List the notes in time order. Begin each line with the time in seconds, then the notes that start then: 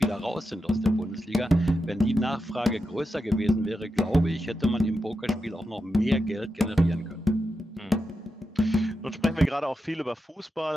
0.02 high conga
0.19 high conga
0.36 high conga
0.52 high conga
0.69 high conga
0.86 high conga
1.02 high conga
1.18 high conga
1.35 high conga
1.51 high conga, low conga
1.68 high conga, low conga
1.84 high conga
2.00 high conga
2.17 high conga
2.33 high conga
2.49 high conga
2.66 high conga
2.83 high conga
2.99 high conga
3.16 high conga
3.32 high conga
3.49 high conga
3.65 high conga
3.82 high conga
3.99 high conga
4.15 high conga, low conga
4.31 high conga
4.47 high conga
4.64 high conga
4.80 high conga
4.97 high conga
5.13 high conga
5.29 high conga
5.46 high conga
5.62 high conga
5.78 high conga
5.95 high conga
6.12 high conga
6.28 high conga
6.44 high conga
6.61 high conga
6.78 high conga, low conga
6.94 high conga
7.11 high conga
7.27 high conga
7.60 high conga
7.77 high conga
7.92 high conga
8.10 high conga
8.26 high conga
8.42 high conga
8.59 high conga
8.74 high conga
8.91 high conga
9.08 high conga
9.24 high conga
9.41 high conga, low conga